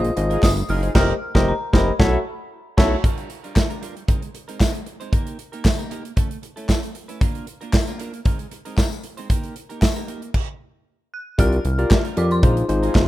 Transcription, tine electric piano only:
Already playing: F4 G#4 C5 D#5
0.16 F4 G#4 C5 D#5
0.82 C5 D#5
0.95 G4 A#4 C5 D#5
1.35 G4 A#4 C5 D#5
1.73 G4 A#4 C5 D#5
1.99 F#4 A4 C#5 E5
2.77 F#4 A4 C#5 E5
11.38 F4 G4 A#4 D5
11.78 F4 G4 A#4 D5
12.17 F4 G4 A#4 D5
12.43 D#4 F4 G#4 C5
12.68 D#4 F4 G#4 C5

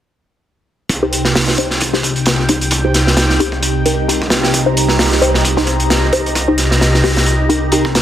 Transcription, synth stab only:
1.02 D#4 G4 C5
1.58 D#4 G4 C5
1.93 D#4 G4 C5
2.49 D#4 G4 C5
2.84 D#4 G4 C5
3.40 D#4 G4 C5
3.86 D#4 G4 A#4
4.08 D#4 G4 A#4
4.66 D#4 G4 C5
5.22 D#4 G4 C5
5.57 D#4 G4 C5
6.13 D#4 G4 C5
6.48 D#4 G4 C5
7.04 D#4 G4 C5
7.49 D#4 G4 A#4
7.72 D#4 G4 A#4

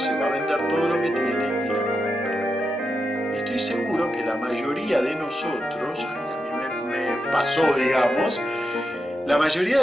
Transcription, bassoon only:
0.04 D#3
0.58 G2
1.14 G#2
1.69 G#2
2.24 G2
2.79 G#2
3.91 A#2
4.48 A#2
5.04 D#3
5.60 D3
6.16 D#3
6.70 A#2
7.25 C#3
7.80 C3
8.36 A#2
8.92 F2

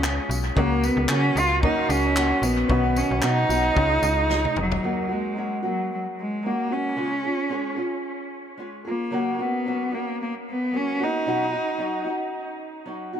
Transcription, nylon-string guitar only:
0.01 G#3 C#4 F4 G#4
0.55 C#3 F#3 A#3 C#4 F#4
1.08 F#3 A#3 C#4 F#4
1.62 C#3 F#3 A#3 C#4 F#4
2.15 F#3 A#3 C#4 F#4
2.68 B2 D#3 F#3 B3 C#4 F#4
3.21 F#3 B3 C#4 F#4
3.49 F#3 B3 C#4 F#4
3.74 C#3 G#3 C#4 F4 G#4
4.28 G#3 C#4 F4 G#4
4.83 F#2 C#3 F#3 A#3 C#4 F#4
5.09 F#3 A#3 C#4 F#4
5.35 F#3 A#3 C#4 F#4
5.63 F#3 A#3 C#4 F#4
6.43 F#3 A#3 C#4 F#4
6.70 F#3 A#3 C#4 F#4
6.96 C#3 G#3 C#4 F4 G#4
7.25 C#4 F4 G#4
7.49 G#3 C#4 F4 G#4
7.76 C#4 F4 G#4
8.57 G#3 C#4 F4 G#4
8.85 C#4 F4 G#4
9.11 C#3 F#3 A#3 C#4 F#4
9.39 A#3 C#4 F#4
9.65 F#3 A#3 C#4 F#4
9.91 A#3 C#4 F#4
10.71 F#3 A#3 C#4 F#4
11.00 A#3 C#4 F#4
11.26 B2 F#3 C#4 D#4 F#4
11.51 C#4 D#4 F#4
11.78 F#3 C#4 D#4 F#4
12.05 C#4 D#4 F#4
12.86 F#3 C#4 D#4 F#4
13.13 D#4 F#4

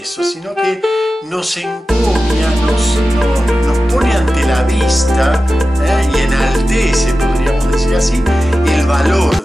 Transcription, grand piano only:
1.89 A3 A#3 D4 F4
2.30 A3 A#3 D4 F4
2.69 A3 A#3 D4 F4
2.95 A3 A#3 D4 F4
3.36 A3 A#3 D4 F4
3.75 A3 A#3 D4 F4
4.01 E3 G3 C4 E4
4.42 E3 G3 C4 E4
4.81 E3 G3 C4 E4
5.07 E3 G3 C4 E4
5.49 E3 G3 C4 E4
5.87 E3 G3 C4 E4
6.13 F3 A3 C4 E4
6.55 F3 A3 C4 E4
6.93 F3 A3 C4 E4
7.20 F3 A3 C4 E4
7.61 F3 A3 C4 E4
7.99 F3 A3 C4 E4
8.26 F3 A3 C4 D4
8.67 F3 A3 C4 D4
9.06 F3 A3 C4 D4

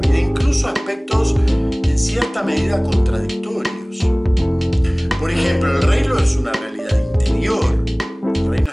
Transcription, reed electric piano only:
0.03 C4 D#4 G4
0.08 G#4
1.11 C4 D#4 G4
1.16 G#4
1.48 G3 C4 E4
1.52 A4
2.44 G3 C4 E4
2.49 A4
2.92 G3 A#3 F4
2.97 A4
4.00 G3 A#3 F4
4.04 A4
4.37 F3 C4 E4
4.42 A4
5.33 F3 C4 E4
5.38 A#4
5.44 C5
5.82 C4 D#4 G4
5.87 G#4
6.79 D5
6.92 C5
7.16 G#4
7.26 G3 C4 E4
7.31 A4
8.23 G3 C4 E4
8.28 A4

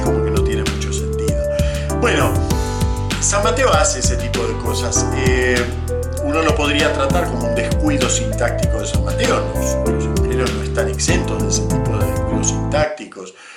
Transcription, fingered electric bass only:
0.05 D2
0.51 D2
0.67 D2
1.59 D2
2.20 F1
2.51 G1
2.97 G1
3.12 G1
4.04 G1
4.64 F1
4.95 E1
5.41 E1
5.57 E1
6.49 E1
7.10 A1
7.86 A1
8.02 A1
8.94 A1
9.54 C2
9.86 D2
10.31 D2
10.47 D2
11.08 A1
11.38 A1
12.00 G1
12.31 A1
12.76 A1

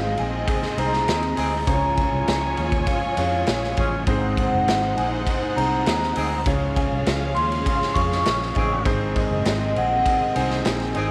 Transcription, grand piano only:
Already playing: G#2 C4 D#4 G#4 C5
0.78 C4 D#4 G#4 C5
1.67 C#3 C#4 F4 G#4 C5
1.74 C#5
3.18 C#4 F4 G#4 C#5
4.07 G#2 C4 D#4 G#4 C5
5.57 C4 D#4 G#4 C5
6.47 C#3 C#4 F4 G#4 C#5
7.95 C#4 F4 G#4 C#5
8.85 G#2 C4 D#4 G#4 C5
10.35 C4 D#4 G#4 C5

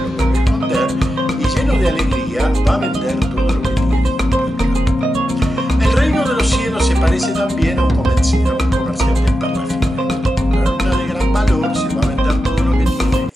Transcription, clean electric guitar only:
0.20 A#4
0.35 G#4
0.63 D#5
0.75 C#5
1.17 C5
1.45 C5
1.72 G#4
1.85 C5
2.12 C5
2.40 A#4
2.55 G#4
2.83 F5
2.95 D#5
3.38 C5
3.65 C5
3.93 G#4
4.05 C5
4.33 C5
4.60 A#4
4.75 G#4
5.03 D#5
5.15 C#5
5.58 C5
5.85 C5
6.13 G4
6.25 C5
6.53 C5
6.80 A#4
6.95 G4
7.23 F5
7.36 D#5
7.78 C5
8.06 C5
8.33 G#4
8.45 C5
8.73 C5
9.01 A#4
9.16 G#4
9.43 D#5
9.56 C#5
9.98 C5
10.26 C5
10.53 G#4
10.66 C5
10.93 C5
11.21 A#4
11.36 G#4
11.64 F5
11.76 D#5
12.19 C5
12.46 C5
12.74 G#4
12.86 C5
13.14 C5

